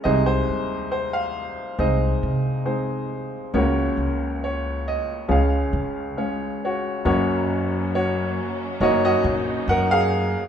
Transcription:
0.04 upright piano C2 C3 G#3 C4 D#4 C5 D#5, upright bass C2
0.26 upright piano C5
0.49 upright bass D#2
0.92 upright piano C5
1.13 upright piano F5
1.78 upright bass C2, upright piano G#3 C4 D#4 C5 D#5
2.23 upright bass C3
2.65 upright piano G#3 C4 D#4 C5
3.54 upright bass C#2, upright piano C#2 C#3 A#3 C#4 F#4 A#4 C#5
3.97 upright bass C#2
4.44 upright piano C#5
4.88 upright piano D#5
5.28 upright piano C#2 C#3 G#3 C#4 F4 G#4 C#5 F5, upright bass C#2
5.73 upright bass C#3
6.17 upright piano G#3 C#4 C#5 F5
6.65 upright piano F#4 C#5
7.04 upright piano F#1 F#2 A#3 C#4 F#4 C#5, upright bass F#2, string section F#3 A#3 C#4
7.95 upright piano F#4 C#5
8.79 upright piano F#1 F#2 A#3 D#4 F#4 C#5 D#5, upright bass F#2, string section D#4
9.05 upright piano F#4 D#5
9.24 upright bass A#1
9.68 upright bass F#2, upright piano A#4 F#5
9.91 upright piano G#4 F5

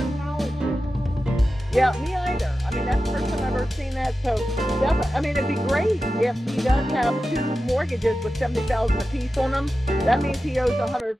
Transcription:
Already playing: tonewheel organ D4
0.04 tonewheel organ D2
0.39 snare, closed hi-hat
0.60 hollow-body jazz guitar D3 F#3 C4 D#4
0.71 tonewheel organ A1
0.84 floor tom
0.95 mid tom
1.05 floor tom
1.17 mid tom
1.26 hollow-body jazz guitar F3 A#3 D4, mid tom
1.39 tonewheel organ G1, kick, crash
1.60 ride
1.72 tonewheel organ D2, hollow-body jazz guitar G4, kick, hi-hat pedal, ride
1.93 hollow-body jazz guitar A#4, ride
2.05 tonewheel organ A#1, kick, ride
2.25 tonewheel organ G3 A#3 D4 F4 A4, ride
2.38 tonewheel organ C2, kick, hi-hat pedal, ride
2.60 ride
2.72 tonewheel organ A#1 G3 A#3 D4 F4 A4, kick, ride
2.92 tonewheel organ A#1, kick, ride
3.05 tonewheel organ A1, kick, hi-hat pedal, ride
3.16 snare
3.25 snare, ride
3.38 tonewheel organ G1, kick, ride
3.58 ride
3.71 tonewheel organ F1, kick, hi-hat pedal, ride
3.91 ride
4.04 tonewheel organ G1, kick, ride
4.25 ride
4.37 tonewheel organ A1, hollow-body jazz guitar A#4, kick, hi-hat pedal, ride
4.48 snare
4.57 tonewheel organ G3 A#3 D4 F4 A4, hollow-body jazz guitar C5, snare, ride
4.69 tonewheel organ A#1, kick, snare, ride
4.90 tonewheel organ G3 A#3 D4 F4 A4, kick, ride
5.02 tonewheel organ D2, kick, hi-hat pedal, ride
5.23 ride
5.35 tonewheel organ G2 G3 A#3 D4 F4 A4, kick, ride
5.56 ride
5.69 tonewheel organ F2, kick, hi-hat pedal, ride
5.90 ride
6.01 tonewheel organ A2 G3 A#3 D4 F4 A4, kick, ride
6.23 ride
6.34 tonewheel organ A#2, hi-hat pedal
6.47 snare
6.58 snare
6.68 tonewheel organ C3 G3 C4 D4 D#4 A#4, kick, crash
6.88 tonewheel organ C3, ride
7.02 tonewheel organ D3, hollow-body jazz guitar C5, kick, hi-hat pedal, ride
7.23 hollow-body jazz guitar D#5, snare, ride
7.35 tonewheel organ A#2 G3 C4 D4 D#4 A#4, kick, ride
7.56 ride
7.68 tonewheel organ F2, kick, hi-hat pedal, ride
7.89 ride
8.02 tonewheel organ G2, hollow-body jazz guitar A#4, kick, ride
8.13 tonewheel organ F2
8.22 tonewheel organ D2, ride
8.34 tonewheel organ D2, kick, hi-hat pedal, ride
8.55 hollow-body jazz guitar A4, snare, ride
8.67 tonewheel organ G1, kick, ride
8.88 tonewheel organ G3 A#3 D4 F4 A4, kick, ride
9.00 tonewheel organ A1, kick, hi-hat pedal, ride
9.21 ride
9.34 tonewheel organ A#1, kick, ride
9.39 hollow-body jazz guitar A4
9.54 ride
9.67 tonewheel organ C2, kick, hi-hat pedal, ride
9.87 tonewheel organ G3 A#3 D4 F4 A4, hollow-body jazz guitar G4, ride
10.00 tonewheel organ D2, kick, ride
10.21 ride
10.33 tonewheel organ F2, kick, hi-hat pedal, ride
10.44 tonewheel organ D2
10.54 tonewheel organ A#1, ride
10.67 tonewheel organ G2, hollow-body jazz guitar D5, kick, ride
10.86 tonewheel organ G2, ride

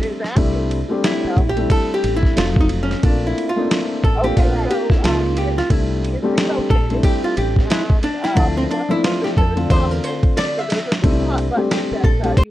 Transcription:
Already playing: grand piano G3 A3 C4 D4 E5
0.03 ride
0.24 snare
0.35 fretless electric bass C2, grand piano G3 A3 C4 D4 E4, kick, ride
0.71 ride
0.88 grand piano G3 A3 C4 D4 G4
1.04 hollow-body jazz guitar E4, snare, hi-hat pedal, ride
1.24 muted fretless electric bass stroke
1.37 fretless electric bass A#1, kick, ride
1.49 hollow-body jazz guitar G4
1.56 grand piano G3 A3 C4 D4 E4, ride
1.70 hollow-body jazz guitar A4, kick, ride
1.94 hollow-body jazz guitar G4
2.04 fretless electric bass A1, ride
2.16 hollow-body jazz guitar E4
2.23 kick, snare
2.35 fretless electric bass F1, grand piano F#3 A3 C4 D#4 F4, hollow-body jazz guitar F4, snare, hi-hat pedal, ride
2.56 kick
2.61 hollow-body jazz guitar D#4
2.69 ride
2.83 hollow-body jazz guitar C#4
2.91 snare, ride
3.03 fretless electric bass A#1, grand piano A3 A#3 C4 D4 F4, hollow-body jazz guitar D4, kick, ride
3.27 hollow-body jazz guitar E4
3.38 ride
3.49 hollow-body jazz guitar F4
3.56 grand piano A3 A#3 C4 D4 D#4
3.65 grand piano E4
3.71 snare, hi-hat pedal, ride
4.04 fretless electric bass A1, hollow-body jazz guitar A4, kick, ride
4.23 grand piano A3 A#3 C4 D4 F4, hollow-body jazz guitar G4, ride
4.37 fretless electric bass A#1, hollow-body jazz guitar F4, kick, ride
4.71 hollow-body jazz guitar G4, ride
4.90 hollow-body jazz guitar E4, kick, snare
5.02 fretless electric bass C#2, grand piano G#3 A#3 C#4 D#4 F4, hollow-body jazz guitar F4, snare, hi-hat pedal, ride
5.37 hollow-body jazz guitar G4, ride
5.58 hollow-body jazz guitar F4, snare, ride
5.69 fretless electric bass C2, grand piano G3 A3 C4 D4 E4, hollow-body jazz guitar E4, kick, ride
6.04 ride
6.22 grand piano G3 A3 C4 D4 G4
6.38 snare, hi-hat pedal, ride
6.58 muted fretless electric bass stroke
6.70 fretless electric bass A#1, hollow-body jazz guitar A4, kick, ride
6.89 grand piano G3 A3 C4 D4 E4, ride
7.03 hollow-body jazz guitar G4, kick, ride
7.24 hollow-body jazz guitar F4
7.37 fretless electric bass A1, hollow-body jazz guitar G4, ride
7.56 kick, snare
7.70 hollow-body jazz guitar E4, snare, hi-hat pedal, ride
7.90 kick
8.03 hollow-body jazz guitar D4, ride
8.24 hollow-body jazz guitar E4, snare, ride
8.35 fretless electric bass D2, grand piano F3 A3 C4 D4 E4, hollow-body jazz guitar D4, kick, ride
8.57 hollow-body jazz guitar C4
8.71 hollow-body jazz guitar D4, ride
8.89 grand piano F3 A3 C4 D4 E4, hollow-body jazz guitar E4
9.04 hollow-body jazz guitar F4, snare, hi-hat pedal, ride
9.24 hollow-body jazz guitar G4, snare
9.37 fretless electric bass F2, hollow-body jazz guitar A4, kick, ride
9.55 grand piano D3 A3 C4 D4 F4, ride
9.70 fretless electric bass E2, hollow-body jazz guitar C5, kick, ride
9.91 hollow-body jazz guitar A#4
10.04 hollow-body jazz guitar C5, ride
10.23 kick, ride
10.37 hollow-body jazz guitar D5, snare, hi-hat pedal, ride
10.59 hollow-body jazz guitar E5
10.70 snare, ride
10.92 snare
11.02 fretless electric bass C2, grand piano G3 A3 C4 D4 E4, kick, ride
11.38 ride
11.55 grand piano G3 A3 C4 D4 G4
11.71 hollow-body jazz guitar G4, snare, hi-hat pedal, ride
11.91 muted fretless electric bass stroke
12.04 fretless electric bass A#1, hollow-body jazz guitar A4, kick, ride
12.22 grand piano G3 A3 C4 D4 G4, ride
12.37 hollow-body jazz guitar C5, kick, ride

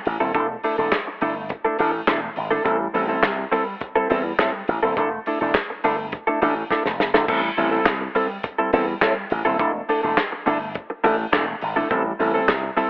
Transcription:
0.05 slap bass A1, muted clean electric guitar stroke, open hi-hat
0.20 slap bass D#1, clean electric guitar G3 C4 E4 A4
0.34 slap bass E1, clean electric guitar A3 D4 E4 A4, kick, closed hi-hat
0.49 muted clean electric guitar stroke
0.64 clean electric guitar A3 D4 E4 A4, open hi-hat
0.78 slap bass E1, clean electric guitar A3 D4 E4 A4
0.92 kick, snare, clap, closed hi-hat
1.07 muted clean electric guitar stroke
1.21 slap bass G1, clean electric guitar A3 D4 E4 A4, open hi-hat
1.37 muted clean electric guitar stroke
1.49 muted clean electric guitar stroke, kick, closed hi-hat
1.64 clean electric guitar A3 D4 E4 A4
1.79 slap bass A1, clean electric guitar A3 D4 E4 A4, open hi-hat
1.94 muted clean electric guitar stroke
2.07 slap bass E1, clean electric guitar A3 D4 E4 A4, kick, snare, clap, closed hi-hat
2.22 muted clean electric guitar stroke
2.36 slap bass G#1, muted clean electric guitar stroke, open hi-hat
2.51 clean electric guitar A3 D4 E4 A4
2.64 slap bass A1, clean electric guitar G3 C4 E4 A4, kick, closed hi-hat
2.80 muted clean electric guitar stroke
2.94 slap bass A1, clean electric guitar G3 C4 E4 A4, open hi-hat
3.08 clean electric guitar G3 C4 E4 A4
3.23 slap bass C2, kick, snare, clap, closed hi-hat
3.38 muted clean electric guitar stroke
3.52 clean electric guitar G3 C4 E4 A4, open hi-hat
3.66 muted clean electric guitar stroke
3.81 muted clean electric guitar stroke, kick, closed hi-hat
3.95 clean electric guitar G3 C4 E4 A4
4.10 slap bass E2, clean electric guitar G3 C4 E4 A4, open hi-hat
4.25 muted clean electric guitar stroke
4.39 slap bass A2, clean electric guitar G3 C4 E4 A4, kick, snare, clap, closed hi-hat
4.54 muted clean electric guitar stroke
4.68 slap bass A1, muted clean electric guitar stroke, open hi-hat
4.83 slap bass D#1, clean electric guitar G3 C4 E4 A4
4.97 slap bass E1, clean electric guitar A3 D4 E4 A4, kick, closed hi-hat
5.11 muted clean electric guitar stroke
5.26 clean electric guitar A3 D4 E4 A4, open hi-hat
5.41 slap bass E1, clean electric guitar A3 D4 E4 A4
5.54 kick, snare, clap, closed hi-hat
5.70 muted clean electric guitar stroke
5.84 slap bass G1, clean electric guitar A3 D4 E4 A4, open hi-hat
5.98 muted clean electric guitar stroke
6.12 muted clean electric guitar stroke, kick, closed hi-hat
6.27 clean electric guitar A3 D4 E4 A4
6.42 slap bass A1, clean electric guitar A3 D4 E4 A4, open hi-hat
6.56 muted clean electric guitar stroke
6.70 clean electric guitar A3 D4 E4 A4, kick, snare
6.85 slap bass E1, muted clean electric guitar stroke, snare
7.00 slap bass G1, muted clean electric guitar stroke, snare
7.14 slap bass G#1, clean electric guitar A3 D4 E4 A4, snare
7.28 slap bass A1, clean electric guitar G3 C4 E4 A4, kick, crash
7.43 muted clean electric guitar stroke
7.57 slap bass A1, clean electric guitar G3 C4 E4 A4, open hi-hat
7.71 clean electric guitar G3 C4 E4 A4
7.85 slap bass C2, kick, snare, clap, closed hi-hat
8.01 muted clean electric guitar stroke
8.15 clean electric guitar G3 C4 E4 A4, open hi-hat
8.30 muted clean electric guitar stroke
8.43 muted clean electric guitar stroke, kick, closed hi-hat
8.58 clean electric guitar G3 C4 E4 A4
8.73 slap bass E2, clean electric guitar G3 C4 E4 A4, open hi-hat
8.88 muted clean electric guitar stroke
9.01 slap bass A2, clean electric guitar G3 C4 E4 A4, kick, snare, clap, closed hi-hat
9.16 muted clean electric guitar stroke
9.30 slap bass A1, muted clean electric guitar stroke, open hi-hat
9.45 slap bass D#1, clean electric guitar G3 C4 E4 A4
9.59 slap bass E1, clean electric guitar A3 D4 E4 A4, kick, closed hi-hat
9.74 muted clean electric guitar stroke
9.89 clean electric guitar A3 D4 E4 A4, open hi-hat
10.03 slap bass E1, clean electric guitar A3 D4 E4 A4
10.17 kick, snare, clap, closed hi-hat
10.32 muted clean electric guitar stroke
10.46 slap bass G1, clean electric guitar A3 D4 E4 A4, open hi-hat
10.60 muted clean electric guitar stroke
10.75 kick, closed hi-hat
10.90 muted clean electric guitar stroke
11.04 slap bass A1, clean electric guitar A3 D4 E4 A4, open hi-hat
11.18 muted clean electric guitar stroke
11.32 slap bass E1, clean electric guitar A3 D4 E4 A4, kick, snare, clap, closed hi-hat
11.47 muted clean electric guitar stroke
11.61 slap bass G#1, muted clean electric guitar stroke, open hi-hat
11.76 clean electric guitar A3 D4 E4 A4
11.90 slap bass A1, clean electric guitar G3 C4 E4 A4, kick, closed hi-hat
12.05 muted clean electric guitar stroke
12.19 slap bass A1, clean electric guitar G3 C4 E4 A4, open hi-hat
12.34 clean electric guitar G3 C4 E4 A4
12.48 slap bass C2, kick, snare, clap, closed hi-hat
12.63 muted clean electric guitar stroke
12.77 clean electric guitar G3 C4 E4 A4, open hi-hat

